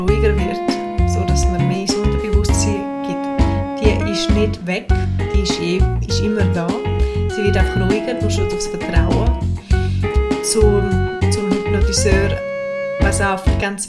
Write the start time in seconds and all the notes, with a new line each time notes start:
0.08 C#2 G#4, kick, closed hi-hat
0.38 G#3 D#4 F4 B4, closed hi-hat
0.68 G#3 D#4 F4 B4, snare, closed hi-hat
0.98 F2 F4, muted clean electric guitar stroke, kick, closed hi-hat
1.14 muted clean electric guitar stroke
1.28 C#2, muted clean electric guitar stroke, closed hi-hat
1.43 muted clean electric guitar stroke, kick
1.59 C#3 G#3 D#4 F4 B4, snare, closed hi-hat
1.74 snare, closed hi-hat
1.89 G#4, muted fingered electric bass stroke, muted clean electric guitar stroke, snare, closed hi-hat
2.04 C#2 G#3 D#4 F4 B4, kick
2.18 muted clean electric guitar stroke, snare, open hi-hat
2.33 F1, muted clean electric guitar stroke, kick, closed hi-hat
2.49 F#1 G#3 C#4 E4 A#4, kick, snare, crash
3.38 F#1 G#3 C#4 E4 A#4, kick, snare
3.84 F#1 G#3 C#4 E4 A#4, kick, snare
4.01 E4
4.29 F#1 G#3 C#4 E4 C#5, kick, snare, crash
4.89 F#1 F#4, kick, crash
5.19 E3 A#3 D#4 G#4, closed hi-hat
5.34 kick
5.49 E3 A#3 D#4 G#4, snare, closed hi-hat
5.79 A#1 F#4, muted clean electric guitar stroke, kick, snare, closed hi-hat
5.96 muted clean electric guitar stroke
6.09 F#1 A#4, muted clean electric guitar stroke, closed hi-hat
6.24 muted clean electric guitar stroke
6.39 F#2 E3 A#3 D#4 G#4, snare, closed hi-hat
6.54 muted clean electric guitar stroke, snare, closed hi-hat
6.68 G#4, muted fingered electric bass stroke, muted clean electric guitar stroke, snare, closed hi-hat
6.85 F#1 E3 A#3 D#4 G#4
6.99 muted clean electric guitar stroke, kick, snare, open hi-hat
7.14 F1, muted clean electric guitar stroke, closed hi-hat
7.30 F#4, closed hi-hat
7.46 F#1
7.59 E3 A#3 D#4 G#4, kick, closed hi-hat
7.75 A#1
7.90 E3 A#3 D#4 E4 G#4, snare, closed hi-hat
8.20 F#1, muted clean electric guitar stroke, snare, closed hi-hat
8.36 G#4, muted clean electric guitar stroke
8.50 muted clean electric guitar stroke, closed hi-hat
8.66 muted clean electric guitar stroke
8.81 E3 A#3 D#4 E4 G#4, muted fingered electric bass stroke, snare, closed hi-hat
8.95 G#1, muted clean electric guitar stroke, kick, snare, closed hi-hat
9.10 A#1 E3 A#3 D#4 A#4, snare, closed hi-hat
9.27 kick
9.41 F1, muted clean electric guitar stroke, snare, open hi-hat
9.55 muted clean electric guitar stroke, closed hi-hat
9.71 F#1 F#4, kick, closed hi-hat
10.01 E3 A#3 D#4 G#4, closed hi-hat
10.16 kick
10.31 E3 A#3 D#4 G#4, snare, closed hi-hat
10.61 A#1 F#4, muted clean electric guitar stroke, kick, closed hi-hat
10.77 muted clean electric guitar stroke
10.91 F#1, muted clean electric guitar stroke, closed hi-hat
11.07 muted clean electric guitar stroke
11.21 F#2 E3 A#3 D#4 G#4, snare, closed hi-hat
11.36 muted clean electric guitar stroke, snare, closed hi-hat
11.51 muted clean electric guitar stroke, muted fingered electric bass stroke, snare, closed hi-hat
11.66 F#1 E3 A#3 D#4 G#4
11.81 A#4, muted clean electric guitar stroke, kick, snare, open hi-hat
11.96 F1 C#5, muted clean electric guitar stroke, closed hi-hat
12.11 F#1 E3 A#3 D#4 E4 G#4, kick, snare, crash
13.00 F#1 E3 A#3 D#4 E4 G#4, kick, snare
13.45 F#1 E3 A#3 D#4 E4 G#4, kick, snare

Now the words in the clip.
ruhiger wird, so dass man mehr ins Unterbewusstsein gibt. Die ist nicht weg, die ist, je, ist immer da. Sie wird einfach ruhiger, nur schon durchs Vertrauen. Zum, zum Hypnotiseur was auch ganz